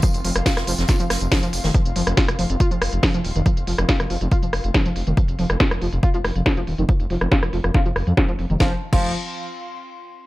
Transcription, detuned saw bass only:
\new Staff \with { instrumentName = "Detuned saw bass" } { \clef bass \time 4/4 \key c \phrygian \tempo 4 = 140 r16 f,,16 f,,16 f,,16 r16 f,,16 f,,16 f,,16 r16 f,,16 f,,16 f,,16 r16 f,,16 f,,16 f,,16 | r16 f,,16 f,,16 f,,16 r16 f,,16 f,,16 f,,16 r16 f,,16 f,,16 f,,16 r16 f,,16 ees,,16 f,,16 | r16 f,,16 f,,16 f,,16 r16 f,,16 f,,16 f,,16 r16 f,,16 f,,16 f,,16 r16 f,,16 f,,16 f,,16 | r16 f,,16 f,,16 f,,16 r16 f,,16 f,,16 f,,16 r16 f,,16 f,,16 f,,16 r16 f,,16 ees,,16 f,,16 |
r16 f,,16 f,,16 f,,16 r16 f,,16 f,,16 f,,16 r16 f,,16 f,,16 f,16 r16 f,,16 f,,16 f,,16 | f,,16 r8 f,,8 r2 r8. | }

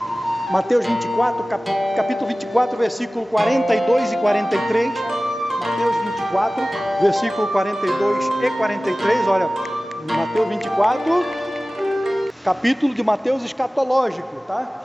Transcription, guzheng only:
\new Staff \with { instrumentName = "Guzheng" } { \clef bass \time 2/4 \tempo 4 = 108 bes,4 r8 bes,8~ | bes,4 g4~ | g2 | f8 c'8 f'4 |
bes,2 | bes,2 | g2 | c2 |
bes,2 | bes,2~ | bes,4 r4 | }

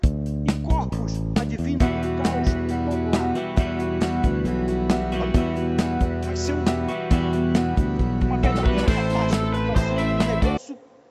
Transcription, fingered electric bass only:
\new Staff \with { instrumentName = "Fingered electric bass" } { \clef bass \time 4/4 \key e \minor \tempo 4 = 136 d,4. c,8 a,,4 d,8 e,8 | e,4. e,2 r8 | e,4. d,8 b,,2 | e,4. e,2 r8 |
e,4. d,8 b,,2 | a,,2 a,,4. d,8 | }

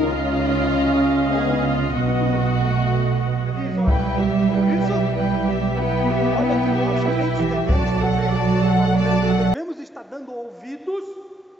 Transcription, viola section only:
\new Staff \with { instrumentName = "Viola section" } { \time 3/4 \key ces \lydian \tempo 4 = 94 << { f''2. | fis''2~ fis''8 r8 | \key e \dorian r2. | r2. |
r2. | } \\ { ees''2.~ | ees''2~ ees''8 r8 | e'8 g'8 e'8 g'8 e'8 g'8 | e'8 g'8 e'8 g'8 e'8 g'8 |
fis'8 a'8 fis'8 a'8 fis'8 a'8 | } >> }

